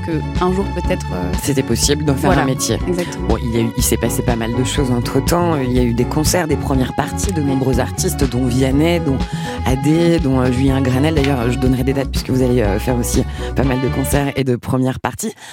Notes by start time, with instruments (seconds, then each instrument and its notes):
Already playing: string section A4 A5
0.10 fingered electric bass D2, muted clean electric guitar stroke, open hi-hat, high conga
0.22 clean electric guitar F#3 C#4 E4, closed hi-hat
0.35 kick, snare, clap, muted conga, high conga
0.47 fingered electric bass C#2, muted clean electric guitar stroke, closed hi-hat
0.60 fingered electric bass C2, clean electric guitar F#3 C#4 E4, open hi-hat, low conga
0.72 fingered electric bass C#2, muted clean electric guitar stroke, closed hi-hat
0.84 fingered electric bass D2, clean electric guitar F#3 C#4 E4, kick, closed hi-hat, low conga
0.96 muted clean electric guitar stroke, closed hi-hat
1.09 clean electric guitar F#3 C#4 F#4, open hi-hat, muted conga, high conga
1.21 fingered electric bass D2, clean electric guitar F#3 C#4 F#4, closed hi-hat
1.33 muted clean electric guitar stroke, kick, snare, clap
1.45 fingered electric bass D3, muted clean electric guitar stroke, closed hi-hat, high conga
1.57 clean electric guitar F#3 C#4 F#4, open hi-hat, low conga
1.70 fingered electric bass D2, muted clean electric guitar stroke, snare, closed hi-hat
1.81 fingered electric bass E2, muted clean electric guitar stroke, kick, closed hi-hat, muted conga, high conga
1.94 muted clean electric guitar stroke, closed hi-hat
2.07 fingered electric bass E2, clean electric guitar F#3 C#4 E4, open hi-hat, high conga
2.19 muted clean electric guitar stroke, closed hi-hat
2.31 string section C#5 C#6, kick, snare, clap, muted conga, high conga
2.43 fingered electric bass D3, muted clean electric guitar stroke, closed hi-hat
2.55 clean electric guitar F#3 C#4 E4, open hi-hat, low conga
2.67 fingered electric bass G#1, muted clean electric guitar stroke, closed hi-hat
2.80 fingered electric bass A1, clean electric guitar C#4 F#4 G#4, string section B4 B5, kick, closed hi-hat, muted conga, low conga
2.92 muted clean electric guitar stroke, closed hi-hat
3.05 clean electric guitar C#4 F#4 A4, open hi-hat, muted conga, high conga
3.18 fingered electric bass B1, clean electric guitar C#4 F#4 A4, closed hi-hat
3.30 fingered electric bass C#2, kick, snare, clap, muted conga
3.41 muted clean electric guitar stroke, closed hi-hat, high conga
3.54 clean electric guitar C#4 F#4 A4, open hi-hat, muted conga, low conga
3.66 muted clean electric guitar stroke, closed hi-hat
3.78 fingered electric bass C#2, muted clean electric guitar stroke, kick, closed hi-hat, high conga
3.91 muted clean electric guitar stroke, closed hi-hat
4.04 fingered electric bass A1, clean electric guitar C#4 F#4 G#4, open hi-hat, muted conga, high conga
4.16 muted clean electric guitar stroke, closed hi-hat
4.28 kick, snare, clap, muted conga, high conga
4.40 fingered electric bass G#1, muted clean electric guitar stroke, closed hi-hat
4.52 fingered electric bass G1, clean electric guitar C#4 F#4 G#4, open hi-hat, low conga
4.65 fingered electric bass G#1, muted clean electric guitar stroke, closed hi-hat
4.77 fingered electric bass A1, clean electric guitar C#4 F#4 G#4, kick, closed hi-hat, muted conga, low conga
4.89 muted clean electric guitar stroke, closed hi-hat
5.02 clean electric guitar C#4 F#4 A4, open hi-hat, muted conga, high conga
5.14 fingered electric bass A1, clean electric guitar C#4 F#4 A4, closed hi-hat
5.27 muted clean electric guitar stroke, muted fingered electric bass stroke, kick, snare, clap, muted conga
5.39 fingered electric bass A2, muted clean electric guitar stroke, closed hi-hat, high conga
5.52 clean electric guitar C#4 F#4 A4, open hi-hat, muted conga, low conga
5.63 fingered electric bass A1, muted clean electric guitar stroke, closed hi-hat
5.76 fingered electric bass B1, string section A4 A5, muted clean electric guitar stroke, kick, closed hi-hat, muted conga, high conga
5.88 muted clean electric guitar stroke, closed hi-hat
6.00 fingered electric bass B1, clean electric guitar C#4 F#4 G#4, open hi-hat, muted conga, high conga
6.13 muted clean electric guitar stroke, closed hi-hat
6.25 fingered electric bass A2, kick, snare, clap, muted conga, high conga
6.37 muted clean electric guitar stroke, closed hi-hat
6.50 fingered electric bass E2, clean electric guitar C#4 F#4 G#4, open hi-hat, muted conga, low conga
6.62 fingered electric bass C#2, muted clean electric guitar stroke, closed hi-hat
6.74 fingered electric bass D2, clean electric guitar F#3 C#4 E4, string section G#4 G#5, kick, closed hi-hat, low conga
6.86 muted clean electric guitar stroke, closed hi-hat
6.99 clean electric guitar F#3 C#4 F#4, open hi-hat, high conga
7.10 fingered electric bass E2, clean electric guitar F#3 C#4 F#4, closed hi-hat
7.23 fingered electric bass F#2, kick, snare, clap
7.35 muted clean electric guitar stroke, closed hi-hat, high conga
7.48 clean electric guitar F#3 C#4 F#4, open hi-hat, muted conga, low conga
7.61 muted clean electric guitar stroke, snare, closed hi-hat
7.72 fingered electric bass F#2, clean electric guitar F#3 C#4 E4, kick, closed hi-hat, muted conga, high conga
7.85 muted clean electric guitar stroke, closed hi-hat
7.97 fingered electric bass D2, string section F#4 F#5, muted clean electric guitar stroke, open hi-hat, muted conga, high conga
8.10 clean electric guitar F#3 C#4 E4, closed hi-hat
8.22 kick, snare, clap, muted conga, high conga
8.34 fingered electric bass C#2, muted clean electric guitar stroke, closed hi-hat
8.46 fingered electric bass D2, clean electric guitar F#3 C#4 E4, open hi-hat, low conga
8.59 fingered electric bass D#2, muted clean electric guitar stroke, closed hi-hat
8.71 fingered electric bass E2, clean electric guitar B3 D4 G#4, string section G#4 G#5, kick, closed hi-hat, low conga
8.84 muted clean electric guitar stroke, closed hi-hat
8.96 clean electric guitar B3 D4 B4, open hi-hat, muted conga, high conga
9.08 fingered electric bass E2, clean electric guitar B3 D4 B4, closed hi-hat
9.20 muted clean electric guitar stroke, kick, snare, clap, muted conga
9.32 fingered electric bass E3, muted clean electric guitar stroke, closed hi-hat, high conga
9.45 clean electric guitar B3 D4 B4, open hi-hat, muted conga, low conga
9.57 fingered electric bass E2, muted clean electric guitar stroke, snare, closed hi-hat
9.69 muted clean electric guitar stroke, kick, closed hi-hat, muted conga, high conga
9.81 fingered electric bass E3, muted clean electric guitar stroke, closed hi-hat
9.93 clean electric guitar B3 D4 G#4, open hi-hat, high conga
10.05 fingered electric bass E3, muted clean electric guitar stroke, closed hi-hat
10.18 kick, snare, muted conga, high conga
10.31 fingered electric bass D#2, muted clean electric guitar stroke
10.42 fingered electric bass E2, clean electric guitar B3 D4 G#4, snare, muted conga, low conga
10.55 fingered electric bass F2, muted clean electric guitar stroke, snare
10.67 fingered electric bass F#2, clean electric guitar C#4 E4 A4, string section C#4 C#5, kick, closed hi-hat, muted conga, low conga
10.80 muted clean electric guitar stroke, closed hi-hat
10.92 fingered electric bass F#2, clean electric guitar C#4 E4 B4, string section E4 E5, open hi-hat, muted conga, high conga
11.04 clean electric guitar C#4 E4 B4, closed hi-hat, high conga
11.16 fingered electric bass E2, string section F#4 F#5, kick, snare, clap, tambourine, muted conga
11.29 muted clean electric guitar stroke, closed hi-hat, high conga
11.42 fingered electric bass B1, clean electric guitar C#4 E4 B4, open hi-hat, muted conga, low conga
11.54 muted clean electric guitar stroke, closed hi-hat
11.65 muted clean electric guitar stroke, kick, closed hi-hat, high conga
11.79 fingered electric bass C#2, muted clean electric guitar stroke, closed hi-hat
11.90 clean electric guitar C#4 E4 A4, open hi-hat, muted conga, high conga
12.03 fingered electric bass B1, muted clean electric guitar stroke, closed hi-hat
12.15 muted clean electric guitar stroke, kick, snare, clap, tambourine, muted conga, high conga
12.27 fingered electric bass A1, clean electric guitar C#4 E4 A4, closed hi-hat
12.39 fingered electric bass B1, clean electric guitar D4 F#4 A4, open hi-hat, muted conga
12.52 fingered electric bass A#1, muted clean electric guitar stroke, closed hi-hat
12.64 fingered electric bass B1, clean electric guitar D4 F#4 A4, string section G#4 G#5, kick, closed hi-hat, low conga
12.77 muted clean electric guitar stroke, closed hi-hat
12.89 fingered electric bass B1, clean electric guitar D4 F#4 B4, open hi-hat, high conga
13.01 clean electric guitar D4 F#4 B4, string section F#4 F#5, closed hi-hat, high conga
13.13 fingered electric bass C#2, muted clean electric guitar stroke, kick, snare, clap, tambourine, muted conga
13.25 muted clean electric guitar stroke, closed hi-hat, high conga
13.38 fingered electric bass B1, clean electric guitar D4 F#4 B4, open hi-hat, low conga
13.51 muted clean electric guitar stroke, closed hi-hat
13.62 string section D4 D5, muted clean electric guitar stroke, kick, closed hi-hat, muted conga, high conga
13.75 muted clean electric guitar stroke, closed hi-hat
13.88 fingered electric bass D2, clean electric guitar D4 F#4 A4, open hi-hat, high conga
14.00 muted clean electric guitar stroke, closed hi-hat
14.12 kick, snare, clap, tambourine, muted conga, high conga
14.24 muted clean electric guitar stroke, closed hi-hat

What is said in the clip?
qu'un jour, peut-être. C'était possible d'en faire un métier. Exactement. Bon, il, il s'est passé pas mal de choses entre temps. Il y a eu des concerts, des premières parties de nombreux artistes, dont Vianney, dont Adé, dont euh, Julien Granel. D'ailleurs, je donnerai des dates puisque vous allez euh, faire aussi pas mal de concerts et de premières parties.